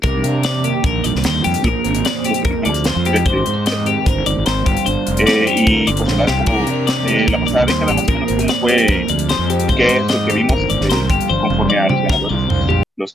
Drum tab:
CC |----------------|----------------|----------------|----------------|
HH |x-x-x-x-x-x-x-xx|x-xxx-xxx-xxx-xx|x-x-x-x-x-x-x-xx|x-xxx-xxx-xx----|
SD |----o------oo---|----o-------o---|----o-------o---|----o-------o-o-|
T1 |----------------|----------------|----------------|----------------|
T2 |----------------|----------------|----------------|----------------|
FT |----------------|----------------|----------------|----------------|
BD |o-------o-------|o-------o-------|o-------o-----o-|--------o-------|

CC |x---------------|----------------|----------------|----------------|
HH |x-x-x-x-x-x-x-xx|x-xxx-xxx-xxx-xx|x-x-x-x-x-x-x-xx|----------------|
SD |----o-------o---|----o-------o---|----o------oo---|--------o-------|
T1 |----------------|----------------|----------------|o-o-------------|
T2 |----------------|----------------|----------------|------o---------|
FT |----------------|----------------|----------------|------------o-o-|
BD |o-------o-------|o-------o-------|o-------o-----o-|--------o-------|